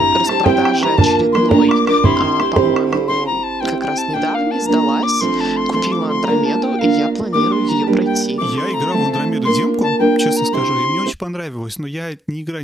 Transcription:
0.00 0.27 C4 medium
0.00 0.28 E4 medium
0.00 0.29 G4 medium
0.00 0.30 C5 medium
0.00 0.29 A#5 loud
0.00 0.30 A#5 medium
0.13 bodhran soft
0.27 0.45 C4 medium
0.27 0.45 E4 medium
0.27 0.45 G4 medium
0.27 0.44 C5 medium
0.27 0.46 A5 medium
0.27 0.47 A5 medium
0.27 bodhran medium
0.45 0.82 C4 medium
0.45 0.82 E4 medium
0.45 0.81 G4 medium
0.45 0.80 C5 medium
0.45 0.81 G5 medium
0.45 0.84 G5 medium
0.45 bodhran medium
0.65 bodhran medium
0.81 0.97 E4 soft
0.81 0.98 G4 soft
0.81 0.98 C5 soft
0.81 0.99 A#5 medium
0.81 1.00 A#5 medium
0.81 bodhran medium
0.97 1.33 A#3 medium
0.97 1.34 D4 medium
0.97 1.35 F4 medium
0.97 1.35 A#4 medium
0.97 1.18 A5 medium
0.97 bodhran medium
1.18 bodhran soft
1.33 1.51 A#3 medium
1.33 1.51 D4 medium
1.33 1.51 F4 medium
1.33 1.50 A#4 medium
1.33 1.51 C6 medium
1.33 bodhran medium
1.49 1.88 A#3 medium
1.49 1.88 D4 medium
1.49 1.87 F4 medium
1.49 1.86 A#4 medium
1.49 1.70 A#5 medium
1.49 1.73 A#5 medium
1.49 bodhran medium
1.69 1.86 D6 medium
1.69 1.87 D6 medium
1.69 bodhran medium
1.86 2.04 D4 soft
1.86 2.04 F4 soft
1.86 2.04 A#4 soft
1.86 2.02 D6 medium
1.86 2.07 D6 medium
1.86 bodhran medium
2.03 2.38 C4 medium
2.03 2.39 E4 medium
2.03 2.40 G4 medium
2.03 2.41 C5 medium
2.03 2.17 B5 medium
2.03 2.72 C6 medium
2.03 bodhran medium
2.17 2.77 C6 medium
2.24 bodhran soft
2.40 2.56 C4 medium
2.40 2.56 E4 medium
2.40 2.55 G4 soft
2.40 2.55 C5 medium
2.40 bodhran medium
2.56 2.93 C4 medium
2.56 2.93 E4 medium
2.56 2.92 G4 medium
2.56 2.91 C5 medium
2.56 bodhran medium
2.76 bodhran medium
2.92 3.08 E4 soft
2.92 3.09 G4 soft
2.92 3.09 C5 medium
2.92 bodhran medium
3.08 3.62 C4 soft
3.08 3.62 E4 medium
3.08 3.61 G4 medium
3.08 3.60 C5 medium
3.08 3.26 C6 medium
3.27 3.45 A#5 medium
3.43 3.62 A5 medium
3.61 4.14 C4 soft
3.61 4.15 E4 soft
3.61 4.15 G4 soft
3.61 4.15 C5 soft
3.61 3.80 G5 medium
3.81 3.99 G5 medium
3.98 4.15 A5 medium
4.14 4.68 A#3 medium
4.14 4.68 D4 medium
4.14 4.68 F4 medium
4.14 4.67 A#4 medium
4.14 4.36 G5 medium
4.35 4.53 F5 medium
4.51 4.68 A5 medium
4.66 5.21 A#3 soft
4.66 5.22 D4 soft
4.66 5.22 F4 soft
4.66 5.21 A#4 soft
4.66 5.05 A#5 medium
5.03 5.22 D6 medium
5.21 5.74 F3 medium
5.21 5.74 A3 soft
5.21 5.74 C4 medium
5.21 5.73 F4 medium
5.21 5.42 C6 medium
5.40 5.58 A5 medium
5.57 5.73 C6 medium
5.73 6.27 F3 medium
5.73 6.28 A3 soft
5.73 6.28 C4 soft
5.73 6.28 F4 medium
5.73 5.94 C6 medium
5.92 6.08 D6 medium
6.08 6.26 C6 medium
6.25 6.81 A#3 medium
6.25 6.81 D4 medium
6.25 6.47 A#5 medium
6.29 6.80 F4 medium
6.29 6.80 A#4 medium
6.45 6.64 A5 medium
6.63 6.81 G5 medium
6.79 7.33 A#3 soft
6.79 7.34 D4 soft
6.79 7.34 F4 medium
6.79 7.34 A#4 medium
6.79 7.09 F5 medium
7.33 7.87 G3 medium
7.33 7.87 A#3 medium
7.33 7.86 D4 medium
7.33 7.85 G4 medium
7.33 7.54 D6 medium
7.52 7.70 C6 medium
7.69 7.85 A#5 medium
7.83 8.40 D4 soft
7.83 8.40 G4 medium
7.83 7.86 A5 medium
7.88 8.39 G3 soft
7.88 8.40 A#3 soft
8.06 8.22 G5 medium
8.38 8.93 F3 soft
8.38 8.92 A3 medium
8.38 8.93 C4 medium
8.38 8.92 F4 medium
8.38 8.59 D6 medium
8.58 8.75 C6 medium
8.74 8.93 A#5 medium
8.92 9.46 F3 soft
8.92 9.46 A3 soft
8.92 9.46 C4 soft
8.92 9.46 F4 medium
8.92 9.11 A5 medium
9.12 9.28 A5 medium
9.45 9.99 A#3 medium
9.45 10.00 D4 medium
9.45 9.99 F4 medium
9.45 9.98 A#4 medium
9.45 9.64 C6 medium
9.83 9.98 A5 medium
10.00 10.52 A#3 medium
10.00 10.53 D4 soft
10.00 10.53 F4 soft
10.00 10.53 A#4 medium
10.00 10.18 G5 medium
10.19 10.38 G5 medium
10.37 10.55 A#5 medium
10.53 11.06 C4 medium
10.53 11.05 E4 medium
10.53 11.05 G4 medium
10.53 11.04 C5 medium
10.53 11.13 C6 medium
11.06 11.13 C4 soft
11.06 11.13 E4 medium
11.06 11.13 G4 medium
11.06 11.13 C5 medium

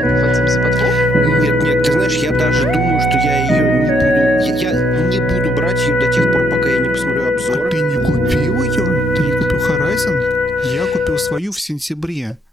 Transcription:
0.03 1.10 B1 soft
0.03 2.28 B4 soft
1.14 2.25 E3 soft
1.14 2.26 G#3 soft
1.14 2.26 C#4 soft
1.14 2.26 D#4 soft
2.29 3.46 B1 soft
2.29 2.72 B4 soft
2.70 3.50 F#5 medium
3.49 4.68 F#3 soft
3.49 4.68 G#3 soft
3.49 4.69 B3 soft
3.49 4.69 D#4 soft
3.49 3.90 D#5 soft
3.89 4.42 C#5 soft
4.71 6.13 B1 soft
4.71 7.91 B4 soft
6.17 7.92 F#3 soft
6.17 7.92 G#3 soft
6.17 7.92 C#4 soft
6.17 7.92 E4 soft
7.93 11.38 B1 soft
7.93 11.38 B4 soft
8.01 11.38 F#2 soft
8.07 11.38 F#3 soft
8.13 11.38 A#3 soft
8.19 11.38 D#4 soft
8.25 11.38 F#4 soft

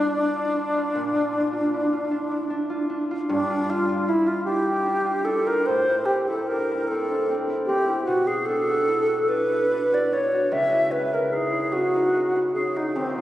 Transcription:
0.00 0.99 G2 medium
0.00 0.15 D4 medium
0.00 3.03 D4 loud
0.00 0.30 E4 soft
0.00 0.34 F4 medium
0.16 0.55 D4 medium
0.36 0.76 F4 medium
0.57 1.34 D4 soft
0.77 1.14 F4 medium
0.95 3.33 A#2 medium
1.16 1.51 F4 medium
1.35 2.10 D4 soft
1.53 1.91 F4 medium
1.74 2.07 E4 soft
1.93 2.69 F4 soft
2.11 2.49 D4 medium
2.31 2.65 E4 soft
2.50 2.88 D4 soft
2.70 3.10 F4 medium
2.90 3.68 D4 medium
3.11 3.49 F4 medium
3.29 5.69 G2 medium
3.29 3.71 D4 medium
3.50 3.88 F4 medium
3.69 4.45 D4 medium
3.69 4.10 F4 medium
3.89 4.25 F4 medium
4.08 4.41 E4 soft
4.08 4.29 E4 medium
4.26 5.04 F4 medium
4.26 4.44 F4 medium
4.45 4.84 D4 soft
4.45 5.26 G4 medium
4.67 5.00 E4 soft
4.85 5.25 D4 medium
5.05 5.45 F4 medium
5.25 5.69 D4 soft
5.25 5.48 A4 medium
5.46 5.69 F4 medium
5.46 5.68 A#4 medium
5.66 8.09 A2 medium
5.66 6.07 C5 medium
5.89 6.28 E4 medium
6.05 6.90 C4 soft
6.05 6.29 G4 medium
6.28 6.70 E4 medium
6.28 6.49 A4 medium
6.47 6.83 D4 soft
6.47 6.89 A#4 medium
6.71 7.48 E4 medium
6.87 7.29 C4 medium
6.87 7.35 A4 medium
7.11 7.43 D4 soft
7.31 7.68 C4 soft
7.50 7.86 E4 soft
7.65 8.10 C4 soft
7.65 8.03 G4 medium
7.88 8.09 E4 medium
8.04 10.56 B2 medium
8.04 8.29 F#4 medium
8.27 8.69 F#4 medium
8.27 8.47 G#4 medium
8.46 9.29 D4 soft
8.46 9.30 A4 medium
8.70 9.06 F#4 soft
8.88 9.23 E4 soft
9.08 9.91 F#4 medium
9.28 9.70 D4 soft
9.28 9.96 B4 medium
9.51 9.86 E4 soft
9.72 10.11 D4 soft
9.92 10.32 F#4 soft
9.92 10.15 D5 medium
10.12 10.55 D4 soft
10.12 10.54 C#5 medium
10.34 10.56 F#4 soft
10.51 12.99 C#2 medium
10.51 10.93 E5 medium
10.74 11.11 E4 medium
10.91 11.72 C#4 soft
10.91 11.15 B4 medium
11.13 11.50 E4 soft
11.13 11.35 A#4 medium
11.33 11.66 D#4 soft
11.33 11.74 G#4 medium
11.52 12.35 E4 soft
11.72 12.13 C#4 soft
11.72 12.54 F#4 medium
11.96 12.28 D#4 soft
12.14 12.54 C#4 soft
12.36 12.75 E4 soft
12.54 12.99 C#4 soft
12.54 12.78 G#4 medium
12.76 12.98 D#4 medium
12.76 13.00 E4 soft
12.96 13.21 D#2 medium
12.96 13.17 C4 medium
13.18 13.21 F4 soft

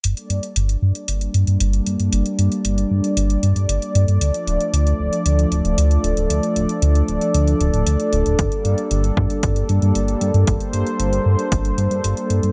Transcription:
0.04 0.14 G1 medium
0.04 4.18 G3 medium
0.04 4.18 A#3 medium
0.04 4.17 D4 medium
0.04 12.52 A4 medium
0.04 10.44 D5 medium
0.04 closed hi-hat medium
0.17 closed hi-hat soft
0.30 0.40 G2 medium
0.30 closed hi-hat medium
0.43 closed hi-hat soft
0.56 0.76 G1 medium
0.56 closed hi-hat medium
0.69 closed hi-hat soft
0.82 0.92 G2 medium
0.95 closed hi-hat soft
1.08 1.29 G1 medium
1.08 closed hi-hat medium
1.21 closed hi-hat soft
1.34 1.45 G2 medium
1.34 closed hi-hat medium
1.47 1.58 G2 medium
1.47 closed hi-hat soft
1.60 1.81 G1 loud
1.60 closed hi-hat medium
1.73 closed hi-hat soft
1.86 1.97 G2 loud
1.86 closed hi-hat medium
2.00 2.10 G2 medium
2.00 closed hi-hat soft
2.13 2.23 G1 medium
2.13 closed hi-hat medium
2.26 closed hi-hat soft
2.39 2.49 G2 medium
2.39 closed hi-hat medium
2.52 closed hi-hat soft
2.65 2.85 G1 loud
2.65 closed hi-hat medium
2.78 closed hi-hat soft
2.91 3.01 G2 medium
3.04 closed hi-hat soft
3.17 3.37 G1 medium
3.17 closed hi-hat medium
3.30 closed hi-hat soft
3.43 3.53 G2 loud
3.43 closed hi-hat medium
3.56 3.66 G2 medium
3.56 closed hi-hat soft
3.69 3.79 G1 medium
3.69 closed hi-hat medium
3.82 closed hi-hat soft
3.95 4.05 G2 medium
3.95 closed hi-hat medium
4.08 4.18 G2 medium
4.08 closed hi-hat soft
4.21 4.31 D2 medium
4.21 8.35 F3 medium
4.21 8.35 A3 medium
4.21 12.52 D4 medium
4.21 closed hi-hat medium
4.34 closed hi-hat soft
4.47 4.58 D1 medium
4.47 closed hi-hat medium
4.61 closed hi-hat soft
4.73 4.94 D2 medium
4.73 closed hi-hat medium
4.87 closed hi-hat soft
5.00 5.10 D1 medium
5.13 closed hi-hat soft
5.26 5.46 D2 medium
5.26 closed hi-hat medium
5.39 closed hi-hat soft
5.52 5.62 D1 loud
5.52 closed hi-hat medium
5.65 5.75 D1 medium
5.65 closed hi-hat soft
5.78 5.98 D2 medium
5.78 closed hi-hat medium
5.91 closed hi-hat soft
6.04 6.14 D1 loud
6.04 closed hi-hat medium
6.17 6.27 D1 loud
6.17 closed hi-hat soft
6.30 6.40 D2 medium
6.30 closed hi-hat medium
6.43 closed hi-hat soft
6.56 6.66 D1 medium
6.56 closed hi-hat medium
6.69 closed hi-hat soft
6.82 7.03 D2 loud
6.82 closed hi-hat medium
6.95 closed hi-hat soft
7.08 7.19 D1 medium
7.08 closed hi-hat soft
7.21 closed hi-hat soft
7.34 7.55 D2 medium
7.34 closed hi-hat medium
7.47 closed hi-hat soft
7.61 7.71 D1 loud
7.61 closed hi-hat medium
7.74 7.84 D1 medium
7.74 closed hi-hat soft
7.87 7.97 D2 medium
7.87 closed hi-hat medium
8.00 closed hi-hat soft
8.13 8.23 D1 medium
8.13 closed hi-hat medium
8.26 8.36 D1 medium
8.26 closed hi-hat soft
8.39 8.49 G1 medium
8.39 12.52 G3 medium
8.39 12.52 A#3 medium
8.39 kick loud
8.39 closed hi-hat medium
8.52 closed hi-hat soft
8.65 8.75 G2 medium
8.65 closed hi-hat medium
8.78 closed hi-hat soft
8.91 9.11 G1 medium
8.91 closed hi-hat medium
9.04 closed hi-hat soft
9.17 9.27 G2 medium
9.17 kick loud
9.30 closed hi-hat soft
9.43 9.63 G1 medium
9.43 kick loud
9.43 closed hi-hat medium
9.56 closed hi-hat soft
9.69 9.79 G2 loud
9.69 closed hi-hat medium
9.82 9.92 G2 medium
9.82 closed hi-hat soft
9.95 10.16 G1 medium
9.95 closed hi-hat medium
10.08 closed hi-hat soft
10.21 10.32 G2 loud
10.21 closed hi-hat medium
10.34 10.45 G2 loud
10.34 closed hi-hat soft
10.47 10.58 G1 medium
10.47 12.52 C5 medium
10.47 kick loud
10.47 closed hi-hat medium
10.60 closed hi-hat soft
10.73 10.84 G2 medium
10.73 closed hi-hat medium
10.87 closed hi-hat soft
11.00 11.20 G1 loud
11.00 closed hi-hat medium
11.13 closed hi-hat soft
11.26 11.36 G2 medium
11.39 closed hi-hat soft
11.52 11.72 G1 medium
11.52 kick loud
11.52 closed hi-hat medium
11.65 closed hi-hat soft
11.78 11.88 G2 loud
11.78 closed hi-hat medium
11.91 12.01 G2 medium
11.91 closed hi-hat soft
12.04 12.14 G1 medium
12.04 closed hi-hat medium
12.17 closed hi-hat soft
12.30 12.40 G2 medium
12.30 closed hi-hat medium
12.43 12.52 G2 medium
12.43 closed hi-hat soft

